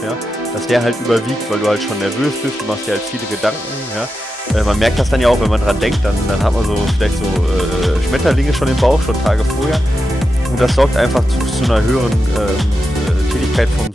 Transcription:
Already playing: E3 G3 B3 E4 G4 B4 G5, riser
0.10 E1 B3 E4 A4, closed hi-hat
0.21 closed hi-hat
0.33 E1 B3 E4 G4, closed hi-hat
0.45 open hi-hat
0.57 E2 B3 E4 G4, closed hi-hat
0.68 C2 E3 G3 C4 E4 G4 C5, closed hi-hat
0.81 closed hi-hat
0.93 open hi-hat
1.05 C2 C4 E4 C5, closed hi-hat
1.17 closed hi-hat
1.29 C2 C4 E4 C5, closed hi-hat
1.40 E3 G3 C4 E4, open hi-hat
1.52 C2 C4 E4 G4, closed hi-hat
1.64 C2 C4 E4 G4, closed hi-hat
1.76 C2 C4 E4 G4, closed hi-hat
1.87 E3 G3 C4 E4, open hi-hat
2.00 C2 C4 E4 A4, closed hi-hat
2.12 closed hi-hat
2.24 C2 C4 E4 G4, closed hi-hat
2.36 open hi-hat
2.48 C2 C4 E4 G4, closed hi-hat
2.58 C2 E3 G3 C4 E4 G4, closed hi-hat, high woodblock
2.71 closed hi-hat
2.83 open hi-hat
2.95 C2 C4 E4 C5, closed hi-hat
3.07 closed hi-hat
3.19 C2 C4 E4 C5, closed hi-hat
3.30 E3 G3 C4 E4, open hi-hat
3.43 C2 C4 E4 G4, closed hi-hat
3.55 C4 E4 G4
3.67 C4 E4 G4
3.91 C4 E4 A4
4.14 C4 E4 G4
4.38 C4 E4 G4
4.50 E1 E3 G3 B3 E4 G4, kick, closed hi-hat, crash, impact, shaker
4.62 closed hi-hat, shaker
4.74 open hi-hat, high woodblock, shaker
4.86 E1 B3 E4 B4, closed hi-hat, shaker
4.98 kick, clap, closed hi-hat, shaker
5.10 E1 B3 E4 B4, closed hi-hat, shaker
5.21 open hi-hat, shaker
5.33 E1 B3 E4 G4, closed hi-hat, shaker
5.45 E1 B3 E4, kick, closed hi-hat, shaker
5.57 E1 B3 E4 G4, closed hi-hat, shaker
5.69 open hi-hat, high woodblock, shaker
5.81 E1 B3 E4 F#4, clap, closed hi-hat, shaker
5.93 kick, clap, closed hi-hat, shaker
6.05 E1 B3 E4 A4, closed hi-hat
6.17 open hi-hat, shaker
6.29 E1 B3 E4 A4, closed hi-hat, shaker
6.40 E1 B3 E4, kick, closed hi-hat, shaker
6.52 closed hi-hat, shaker
6.64 open hi-hat, high woodblock, shaker
6.76 E1 B3 E4 B4, closed hi-hat, shaker
6.88 kick, clap, closed hi-hat, shaker
7.00 E1 B3 E4 B4, closed hi-hat, shaker
7.12 open hi-hat, shaker
7.24 E1 B3 E4 G4, closed hi-hat, shaker
7.36 E1 B3 E4 F#4, kick, closed hi-hat, shaker
7.48 E1 B3 E4 G4, closed hi-hat, shaker
7.60 open hi-hat, high woodblock, shaker
7.71 E1 B3 E4 F#4, closed hi-hat, shaker
7.83 kick, clap, closed hi-hat, shaker
7.95 E1 B3 E4 A4, closed hi-hat, high woodblock
8.07 open hi-hat, shaker
8.19 E2 B3 E4 A4, closed hi-hat, shaker
8.31 C2 C4 E4 G4, kick, closed hi-hat, shaker
8.43 closed hi-hat, shaker
8.55 open hi-hat, high woodblock, shaker
8.67 C2 C4 E4 C5, closed hi-hat, shaker
8.79 kick, clap, closed hi-hat, shaker
8.90 C2 C4 E4 C5, closed hi-hat, shaker
9.02 open hi-hat, shaker
9.14 C2 C4 E4 G4, closed hi-hat, shaker
9.26 C2 C4 E4 G4, kick, closed hi-hat, shaker
9.38 C2 C4 E4 G4, closed hi-hat, shaker
9.50 open hi-hat, high woodblock, shaker
9.62 C2 C4 E4 G4, clap, closed hi-hat, shaker
9.74 kick, clap, closed hi-hat, shaker
9.86 C2 C4 E4 A4, closed hi-hat
9.98 open hi-hat, shaker
10.10 C2 C4 E4 A4, closed hi-hat, shaker
10.21 C2 C4 E4 F#4 G4, kick, closed hi-hat, shaker
10.33 closed hi-hat, shaker
10.45 open hi-hat, high woodblock, shaker
10.57 C2 C4 E4 C5, closed hi-hat, shaker
10.69 kick, clap, closed hi-hat, shaker
10.81 C2 C4 E4 C5, closed hi-hat, shaker
10.93 open hi-hat, shaker
11.05 C2 C4 E4 G4, closed hi-hat, shaker
11.17 C2 C4 E4 G4, kick, closed hi-hat, shaker
11.29 C2 C4 E4 G4, closed hi-hat, shaker
11.41 C2 C4 E4 A4, open hi-hat, high woodblock, shaker
11.52 C2 C4 E4 A4, closed hi-hat, shaker
11.64 kick, clap, closed hi-hat, shaker
11.76 C2 C4 E4 A4, closed hi-hat, high woodblock
11.88 C2 C4 E4 C5, open hi-hat, shaker
12.00 closed hi-hat, shaker
12.12 D2 D3 F#3 A3 D4 F#4 A4, kick, closed hi-hat, shaker
12.24 closed hi-hat, shaker
12.36 open hi-hat, ride, high woodblock, shaker
12.48 D2 D4 F#4 C5, closed hi-hat, shaker
12.60 kick, clap, closed hi-hat, shaker
12.71 D2 D4 F#4 C5, closed hi-hat, shaker
12.83 open hi-hat, ride, shaker
12.95 D2 D4 F#4 A4, closed hi-hat, shaker
13.07 D2 D4 F#4 A4, kick, closed hi-hat, shaker
13.19 D2 D4 F#4 A4, closed hi-hat, shaker
13.31 open hi-hat, ride, high woodblock, shaker
13.43 D2 D4 F#4 A4, clap, closed hi-hat, shaker
13.55 kick, clap, closed hi-hat, shaker
13.67 D2 D4 F#4 B4, closed hi-hat
13.79 open hi-hat, ride, shaker

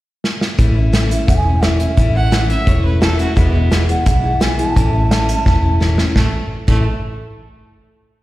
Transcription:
0.24 snare
0.41 snare
0.58 A1 A2 E3 A3 C#4 E4, kick, closed hi-hat
0.75 A3 C#4 E4
0.92 A2 E3 A3 C#4 E4, snare, closed hi-hat
1.10 A3 C#4 E4 E5, closed hi-hat
1.27 E1 E3 A3 C#4 E4 F#5, kick, closed hi-hat
1.37 G#5
1.45 A3 C#4 E4
1.62 A2 E3 A3 C#4 E4 E5, snare, closed hi-hat
1.79 A3 C#4 E4 E5, closed hi-hat
1.97 A1 A2 E3 A3 C#4 E4, kick, closed hi-hat
2.13 A3 C#4 E4 F#5
2.31 A2 E3 A3 C#4 E4, snare, closed hi-hat
2.48 A3 C#4 E4 E5, closed hi-hat
2.66 E1 E3 A3 C#4 E4 C#5, kick, closed hi-hat
2.83 A3 C#4 E4 B4
3.01 A2 E3 A3 C#4 E4 A4, snare, closed hi-hat
3.18 A3 C#4 E4 F#4, closed hi-hat
3.35 E1 E2 B2 E3 G#3 B3 E4, kick, closed hi-hat
3.53 E3 G#3 B3 E4
3.71 E2 B2 E3 G#3 B3 E4, snare, closed hi-hat
3.87 E3 G#3 B3 E4 F#5, closed hi-hat
4.05 B1 E3 G#3 B3 E4, kick, closed hi-hat
4.23 E3 G#3 B3 E4
4.40 E2 B2 E3 G#3 B3 E4 G#5, snare, closed hi-hat
4.57 E3 G#3 B3 E4 A5, closed hi-hat
4.76 A1 A2 E3 A3 C#4 E4, kick, closed hi-hat
4.93 A3 C#4 E4
5.11 A2 E3 A3 C#4 E4, snare, closed hi-hat
5.29 A3 C#4 E4, closed hi-hat
5.45 E1 E3 A3 C#4 E4, kick, snare
5.62 A3 C#4 E4
5.80 A2 E3 A3 C#4 E4, snare
5.97 A3 C#4 E4, snare
6.15 A1 A2 E3 A3 C#4 E4, kick, snare
6.67 A1 A2 E3 A3 C#4 E4, kick, crash

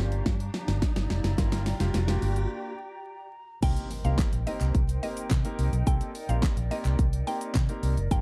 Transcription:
Already playing: A#3 D4 F4 G4 D5 F5 A#5, riser
0.00 G1
0.12 closed hi-hat
0.26 G2, kick, snare, closed hi-hat
0.40 closed hi-hat
0.54 snare
0.68 G1, snare, closed hi-hat
0.82 kick, snare, closed hi-hat
0.96 G1, snare, closed hi-hat
1.10 F1, snare
1.24 F#1, snare, closed hi-hat
1.38 G1 A#3 D4 F4 A#4 G5, kick, snare, closed hi-hat, shaker
1.52 snare, closed hi-hat, shaker
1.66 snare, open hi-hat, shaker
1.80 F1 A#3 D4 F4 G4, snare, closed hi-hat, shaker
1.94 F1, snare, closed hi-hat, shaker
2.08 A#3 D4 F4 G4, snare, closed hi-hat, shaker
2.22 G1, open hi-hat, shaker
2.36 closed hi-hat, shaker
3.62 C2 A#3 C4 D#4 G4 A#4 C5 G5, kick, closed hi-hat, crash, impact, shaker
3.77 closed hi-hat, shaker
3.91 open hi-hat, shaker
4.04 C2 A#3 C4 D#4 G4 A#4 F5, closed hi-hat, shaker
4.18 kick, snare, clap, closed hi-hat, shaker
4.33 A#1, closed hi-hat, shaker
4.47 A#3 C4 D#4 G4 A#4 D#5, open hi-hat, shaker
4.61 C2, clap, closed hi-hat, shaker
4.75 C2, kick, closed hi-hat, shaker
4.89 closed hi-hat, shaker
5.03 A#3 C4 D#4 G4 A#4 D#5, open hi-hat, shaker
5.17 closed hi-hat, shaker
5.30 C3, kick, snare, clap, closed hi-hat, shaker
5.45 A#3 C4 D#4 G4 A#4, closed hi-hat, shaker
5.59 C2, open hi-hat, shaker
5.73 B1, closed hi-hat, shaker
5.87 A#3 C4 D#4 G4 A4 D5 G5, kick, closed hi-hat, shaker
6.01 closed hi-hat, shaker
6.15 open hi-hat, shaker
6.29 A#1 A#3 C4 D#4 G4 A#4 F5, closed hi-hat, shaker
6.42 kick, snare, clap, closed hi-hat, shaker
6.57 A#1, closed hi-hat, shaker
6.71 A#3 C4 D#4 G4 A#4 D#5, open hi-hat, shaker
6.85 C2, clap, closed hi-hat, shaker
6.99 kick, closed hi-hat, shaker
7.13 closed hi-hat, shaker
7.27 A#3 C4 D#4 G4 A#4 G5, open hi-hat, shaker
7.41 closed hi-hat, shaker
7.54 C3, kick, snare, clap, closed hi-hat, shaker
7.69 A#3 C4 D#4 G4 A#4, closed hi-hat, shaker
7.83 C2, open hi-hat, shaker
7.97 F#1, closed hi-hat, shaker
8.11 G1 A#3 D4 F4 G4 A#4 F5 G5, kick, closed hi-hat, shaker

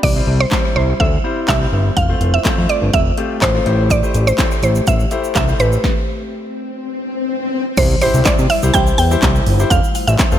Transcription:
0.03 C2 G3 E4 C5 D5, kick, crash
0.16 G3 C4 E4 C5
0.27 C2
0.40 C5
0.51 G3 C4 E4 C5, kick, snare, clap
0.76 C2 C5
1.00 D2 E5, kick
1.24 G3 C4 E4 C5
1.48 C2 E5, kick, snare, clap
1.61 G3 C4 E4 C5
1.73 G1
1.97 F1 A3 F4 F5, kick, closed hi-hat
2.09 A3 C4 F4 C5
2.21 F1, closed hi-hat
2.34 E5
2.45 F2 A3 C4 F4 C5, kick, snare, clap, closed hi-hat
2.58 F2
2.69 D5, closed hi-hat
2.82 G1
2.93 F1 E5, kick, closed hi-hat
3.17 A3 C4 F4 G4, closed hi-hat
3.42 A1 C5, kick, snare, clap, closed hi-hat
3.54 A3 C4 F4 C5
3.66 A1 A3 E4 G4 C5, closed hi-hat
3.90 D5, kick, closed hi-hat, shaker
4.03 A3 E4 G4 C5, shaker
4.14 A1, closed hi-hat, shaker
4.27 C5, shaker
4.38 A3 E4 G4 C5, kick, snare, clap, closed hi-hat, shaker
4.51 shaker
4.63 A1 C5, closed hi-hat, shaker
4.75 shaker
4.87 A1 E5, kick, closed hi-hat, shaker
5.00 shaker
5.11 A3 E4 G4 C5, closed hi-hat, shaker
5.24 shaker
5.35 C2 E5, kick, snare, clap, closed hi-hat, shaker
5.48 A3 E4 G4 C5, shaker
5.60 A1 B4, closed hi-hat, shaker
5.72 shaker
5.84 kick, snare, swell
7.77 C2 G3 E4 C5, kick, closed hi-hat, crash, impact, shaker
7.90 shaker
8.01 E4 G4 C5, open hi-hat, shaker
8.14 C2, shaker
8.25 C3 D5, kick, snare, clap, closed hi-hat, shaker
8.38 C3, shaker
8.50 E5, open hi-hat, shaker
8.62 C2 E4 G4 C5, shaker
8.74 C2 E4 G4 C5 G5, kick, closed hi-hat, shaker
8.87 shaker
8.98 E2 G5, open hi-hat, shaker
9.11 E4 G4 C5, shaker
9.22 C2, kick, snare, clap, closed hi-hat, shaker
9.35 shaker
9.46 G1, open hi-hat, shaker
9.59 E4 G4 C5, shaker
9.70 F1 A3 F4 F5, kick, closed hi-hat, shaker
9.84 shaker
9.95 open hi-hat, shaker
10.07 A1 E5, shaker
10.19 kick, snare, clap, closed hi-hat, shaker
10.32 F1 F4 A4 C5, shaker

